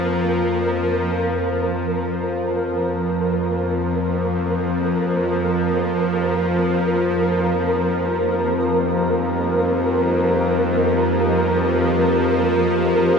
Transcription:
0.00 1.23 F2 medium
0.00 1.22 F3 medium
0.00 1.20 A#4 medium
1.21 13.18 F2 medium
1.21 13.18 F3 medium
1.21 13.18 F4 medium
1.21 13.18 A#4 medium
2.09 13.18 G4 medium

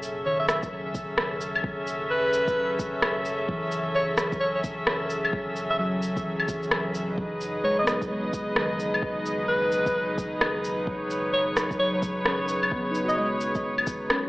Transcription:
0.00 7.16 F#1 medium
0.00 14.29 F#3 medium
0.00 7.14 C#4 medium
0.00 14.29 G#4 medium
0.00 7.14 A4 medium
0.00 7.14 E5 medium
0.00 shaker medium
0.26 1.60 D#3 medium
0.26 0.37 C#5 medium
0.40 0.45 E5 medium
0.49 0.58 E5 medium
0.49 cross-stick loud
0.49 shaker medium
0.63 kick loud
0.63 shaker soft
0.95 kick loud
0.95 shaker medium
1.18 cross-stick loud
1.41 shaker medium
1.55 claves medium
1.64 kick loud
1.87 shaker medium
2.10 2.76 B4 medium
2.33 shaker medium
2.48 kick loud
2.48 shaker soft
2.79 kick loud
2.79 shaker medium
3.02 cross-stick loud
3.02 claves medium
3.25 shaker medium
3.49 4.83 E3 medium
3.49 kick loud
3.72 shaker medium
3.95 4.07 C#5 medium
4.18 cross-stick loud
4.18 shaker medium
4.32 kick loud
4.32 shaker soft
4.40 4.50 C#5 medium
4.55 4.61 C#5 medium
4.64 kick loud
4.64 shaker medium
4.87 cross-stick loud
5.10 shaker medium
5.25 claves medium
5.33 kick loud
5.56 shaker medium
5.70 5.76 E5 medium
5.79 7.13 F#3 medium
5.79 5.88 E5 medium
6.02 shaker medium
6.17 kick loud
6.17 shaker soft
6.25 7.37 E3 medium
6.40 claves medium
6.48 kick loud
6.48 shaker medium
6.63 shaker soft
6.71 cross-stick loud
6.71 claves medium
6.95 shaker medium
7.18 14.10 F#1 medium
7.18 14.29 D#4 medium
7.18 14.29 B4 medium
7.18 10.84 D#5 medium
7.18 kick loud
7.41 shaker soft
7.64 8.09 G#3 medium
7.64 7.76 C#5 medium
7.79 7.84 D#5 medium
7.83 9.15 B3 medium
7.83 7.97 D#5 medium
7.83 cross-stick loud
7.83 shaker medium
8.02 kick loud
8.02 shaker soft
8.10 9.44 G#3 medium
8.33 kick loud
8.33 shaker soft
8.56 9.90 D#3 medium
8.56 cross-stick loud
8.80 shaker medium
8.94 claves medium
9.03 kick loud
9.26 shaker medium
9.48 10.14 B4 medium
9.72 shaker medium
9.86 kick loud
9.86 shaker soft
10.18 kick loud
10.18 shaker medium
10.41 cross-stick loud
10.41 claves medium
10.64 shaker soft
10.87 14.29 C#5 medium
10.87 kick loud
11.10 shaker medium
11.33 11.45 C#5 medium
11.57 cross-stick loud
11.57 shaker medium
11.71 kick medium
11.71 shaker soft
11.79 13.13 F#3 medium
11.79 11.89 C#5 medium
11.93 11.99 C#5 medium
12.02 kick loud
12.02 shaker medium
12.26 13.60 C#4 medium
12.26 cross-stick loud
12.48 shaker medium
12.63 claves medium
12.72 14.06 B3 medium
12.72 kick loud
12.91 14.22 D#4 medium
12.91 shaker medium
13.05 14.29 F#4 medium
13.05 13.15 D#5 medium
13.09 shaker soft
13.17 14.29 G#3 medium
13.17 13.27 D#5 medium
13.41 shaker medium
13.55 kick loud
13.55 shaker soft
13.78 claves medium
13.87 kick loud
13.87 shaker medium
14.10 14.29 C#4 medium
14.10 cross-stick loud
14.10 claves medium

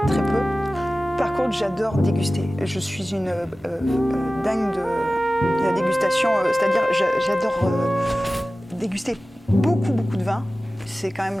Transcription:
0.02 1.93 D2 soft
0.02 1.92 D3 soft
0.08 1.95 G#3 soft
0.08 1.97 C4 soft
0.08 0.75 G4 medium
0.13 1.99 F4 medium
0.74 1.97 F4 medium
1.91 3.82 G2 soft
1.91 3.84 D3 soft
1.96 3.85 G#3 soft
1.96 3.86 B3 soft
2.02 3.88 F4 medium
3.80 7.61 C2 soft
3.80 7.62 C3 soft
3.86 7.62 A#3 soft
3.86 7.65 D#4 soft
3.86 4.86 G4 medium
3.91 5.43 G4 soft
4.84 5.80 A#4 medium
5.41 7.62 D#3 soft
5.41 7.63 C4 soft
5.41 7.63 F4 soft
5.41 7.64 G4 soft
5.79 6.40 C5 medium
6.44 7.62 C5 medium
7.61 9.51 A#2 soft
7.61 9.52 F3 soft
7.61 9.53 A#3 soft
7.61 9.53 C#4 soft
7.66 9.54 G#4 soft
7.66 8.55 C#5 medium
9.48 11.37 A2 soft
9.48 11.37 G3 soft
9.53 11.37 B3 soft
9.53 11.37 C#4 soft
9.59 11.37 F#4 medium

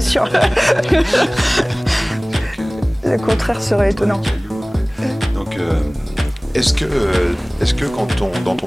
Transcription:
0.00 0.15 B1 loud
0.06 closed hi-hat soft
0.06 tambourine soft
0.18 0.29 B2 medium
0.18 open hi-hat loud
0.30 0.41 B2 medium
0.30 closed hi-hat medium
0.30 tambourine medium
0.42 0.53 B1 medium
0.42 kick loud
0.42 clap loud
0.42 closed hi-hat soft
0.42 tambourine medium
0.54 closed hi-hat soft
0.54 tambourine soft
0.66 0.77 B2 loud
0.66 clap medium
0.66 open hi-hat loud
0.78 0.89 B2 medium
0.78 closed hi-hat medium
0.78 tambourine medium
0.90 1.01 B1 medium
0.90 kick loud
0.90 closed hi-hat medium
0.90 tambourine medium
1.02 closed hi-hat soft
1.02 tambourine soft
1.14 1.25 B2 medium
1.14 open hi-hat loud
1.26 1.37 B2 medium
1.26 closed hi-hat medium
1.26 tambourine medium
1.38 1.59 B1 medium
1.38 kick loud
1.38 clap loud
1.38 closed hi-hat medium
1.38 tambourine soft
1.50 closed hi-hat soft
1.50 tambourine soft
1.62 1.73 B2 medium
1.62 open hi-hat loud
1.74 1.85 B2 medium
1.74 closed hi-hat soft
1.74 tambourine medium
1.86 2.07 A1 loud
1.86 kick loud
1.86 closed hi-hat medium
1.86 tambourine medium
1.98 closed hi-hat soft
1.98 tambourine soft
2.10 2.21 A2 medium
2.10 open hi-hat loud
2.22 2.33 A2 medium
2.22 closed hi-hat medium
2.22 tambourine medium
2.34 2.45 A1 medium
2.34 kick loud
2.34 clap loud
2.34 closed hi-hat soft
2.34 tambourine medium
2.46 closed hi-hat soft
2.46 tambourine soft
2.58 2.69 A2 loud
2.58 open hi-hat loud
2.70 2.81 A2 medium
2.70 closed hi-hat medium
2.70 tambourine medium
2.82 2.93 A1 medium
2.82 kick loud
2.82 closed hi-hat medium
2.82 tambourine medium
2.94 closed hi-hat soft
2.94 tambourine soft
3.06 3.17 A2 medium
3.06 open hi-hat loud
3.18 3.29 A2 medium
3.18 closed hi-hat medium
3.18 tambourine medium
3.30 3.51 A1 medium
3.30 kick loud
3.30 clap loud
3.30 closed hi-hat medium
3.30 tambourine medium
3.42 closed hi-hat soft
3.42 tambourine soft
3.54 3.65 A2 medium
3.54 open hi-hat loud
3.66 3.77 A2 medium
3.66 closed hi-hat medium
3.66 tambourine medium
3.78 3.99 A1 loud
3.78 kick loud
3.78 closed hi-hat medium
3.78 tambourine medium
3.90 closed hi-hat soft
3.90 tambourine soft
4.02 4.13 A2 medium
4.02 open hi-hat loud
4.14 4.25 A2 medium
4.14 closed hi-hat medium
4.14 tambourine medium
4.26 4.37 A1 loud
4.26 kick loud
4.26 clap loud
4.26 closed hi-hat medium
4.26 tambourine medium
4.38 closed hi-hat soft
4.38 tambourine soft
4.50 4.61 A2 loud
4.50 open hi-hat loud
4.62 4.73 A2 medium
4.62 closed hi-hat medium
4.62 tambourine medium
4.74 4.85 A1 medium
4.74 kick loud
4.74 closed hi-hat medium
4.74 tambourine medium
4.86 closed hi-hat soft
4.86 tambourine soft
4.98 5.09 A2 medium
4.98 open hi-hat loud
5.10 5.21 A2 medium
5.10 closed hi-hat medium
5.10 tambourine medium
5.22 5.43 A1 medium
5.22 kick loud
5.22 clap loud
5.22 closed hi-hat medium
5.22 tambourine medium
5.34 closed hi-hat soft
5.34 tambourine soft
5.46 5.57 A2 loud
5.46 open hi-hat loud
5.58 5.69 A2 medium
5.58 closed hi-hat medium
5.58 tambourine medium
5.70 5.91 D2 loud
5.70 kick loud
5.70 closed hi-hat medium
5.70 tambourine medium
5.82 closed hi-hat soft
5.82 tambourine soft
5.94 6.05 D1 medium
5.94 open hi-hat loud
6.06 6.17 D1 medium
6.06 closed hi-hat medium
6.06 tambourine medium
6.18 6.29 D2 loud
6.18 kick loud
6.18 clap loud
6.18 closed hi-hat medium
6.18 tambourine medium
6.30 closed hi-hat soft
6.30 tambourine soft
6.42 6.53 D1 loud
6.42 open hi-hat loud
6.54 6.65 D1 medium
6.54 closed hi-hat medium
6.54 tambourine medium
6.66 6.77 D2 medium
6.66 kick loud
6.66 closed hi-hat medium
6.66 tambourine medium
6.78 closed hi-hat soft
6.78 tambourine soft
6.90 7.01 D1 medium
6.90 open hi-hat loud
7.02 7.13 D1 medium
7.02 closed hi-hat medium
7.02 tambourine medium
7.14 7.35 D2 medium
7.14 kick loud
7.14 clap loud
7.14 closed hi-hat medium
7.14 tambourine soft
7.26 closed hi-hat soft
7.26 tambourine soft
7.38 7.49 D1 medium
7.38 open hi-hat loud
7.50 7.61 D1 medium
7.50 closed hi-hat medium
7.50 tambourine medium
7.62 7.83 B1 loud
7.62 kick loud
7.62 closed hi-hat medium
7.62 tambourine soft
7.74 closed hi-hat soft
7.74 tambourine soft
7.86 7.97 B2 loud
7.86 open hi-hat loud
7.98 8.09 B2 medium
7.98 open hi-hat medium
7.98 tambourine medium
8.10 8.21 B1 medium
8.10 kick loud
8.10 clap loud
8.10 closed hi-hat medium
8.10 tambourine soft
8.22 closed hi-hat soft
8.22 tambourine soft
8.34 8.45 B2 loud
8.34 clap medium
8.34 open hi-hat loud
8.46 8.57 B2 medium
8.46 closed hi-hat medium
8.46 tambourine medium

